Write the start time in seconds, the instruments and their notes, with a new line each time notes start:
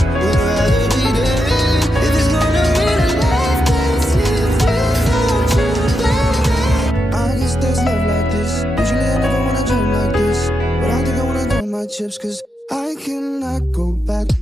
Already playing: fingered electric bass E1, clean electric guitar E2 B3 C#4 E4, analog synth pad E3 B3 C#4 F#4 G#5, steel-string acoustic guitar E3 B3 C#4 G#4, grand piano B4
0.15 clean electric guitar B3, grand piano C#5
0.39 clean electric guitar C#4
0.58 fingered electric bass G#1, clean electric guitar E2, steel-string acoustic guitar B3, grand piano C#5
0.83 clean electric guitar B3
1.05 steel-string acoustic guitar C#4, clean electric guitar E4, grand piano A4
1.28 clean electric guitar C#4
1.50 fingered electric bass G#1, steel-string acoustic guitar B3, clean electric guitar B3, grand piano B4
1.73 clean electric guitar C#4
1.95 fingered electric bass A1, clean electric guitar A2, steel-string acoustic guitar E3 A4, analog synth pad A3 B3, grand piano C#5
2.20 clean electric guitar B3
2.41 steel-string acoustic guitar C#4, clean electric guitar E4, grand piano D#5
2.64 clean electric guitar C#4
2.86 clean electric guitar B3, steel-string acoustic guitar A4, grand piano E5
3.10 clean electric guitar C#4
3.31 fingered electric bass C#2, steel-string acoustic guitar B3, grand piano F#5
3.55 clean electric guitar B3
3.77 steel-string acoustic guitar C#4, clean electric guitar E4
4.00 clean electric guitar C#4
4.22 fingered electric bass G#1, steel-string acoustic guitar B3, clean electric guitar B3
4.46 clean electric guitar C#4
4.60 grand piano F#5
4.67 fingered electric bass A1, clean electric guitar A2, steel-string acoustic guitar E3 A4, grand piano E5
4.91 clean electric guitar B3
5.13 steel-string acoustic guitar C#4, clean electric guitar E4, grand piano B4
5.36 clean electric guitar C#4
5.58 clean electric guitar B3, steel-string acoustic guitar A4, grand piano C#5
5.82 clean electric guitar C#4
6.03 fingered electric bass C#2, clean electric guitar A2, steel-string acoustic guitar B3, grand piano A4
6.27 clean electric guitar B3
6.50 steel-string acoustic guitar C#4, clean electric guitar E4
6.72 clean electric guitar C#4
6.94 fingered electric bass F#1, clean electric guitar B3, steel-string acoustic guitar B3
7.18 clean electric guitar C#4
7.41 fingered electric bass E1, clean electric guitar E2, analog synth pad E3 C#4 F#4 G#5, steel-string acoustic guitar B3 G#4
7.65 clean electric guitar B3
7.78 grand piano F#5
7.85 steel-string acoustic guitar C#4, clean electric guitar E4, grand piano E5
8.09 clean electric guitar C#4
8.32 clean electric guitar B3, steel-string acoustic guitar G#4
8.55 clean electric guitar C#4
8.77 fingered electric bass G#1, clean electric guitar E2, steel-string acoustic guitar B3, grand piano D#5
9.00 clean electric guitar B3
9.16 grand piano D#5
9.22 steel-string acoustic guitar C#4, clean electric guitar E4, grand piano C#5
9.46 clean electric guitar C#4
9.67 fingered electric bass F#1, steel-string acoustic guitar B3, clean electric guitar B3, grand piano B4
9.92 clean electric guitar C#4
10.14 fingered electric bass E1, clean electric guitar E2, steel-string acoustic guitar B3 G#4, grand piano G#4
10.39 clean electric guitar B3
10.60 steel-string acoustic guitar C#4, clean electric guitar E4
10.84 clean electric guitar C#4
11.06 clean electric guitar B3
11.29 clean electric guitar C#4
11.50 fingered electric bass G#1, clean electric guitar E2, steel-string acoustic guitar B3, grand piano C#5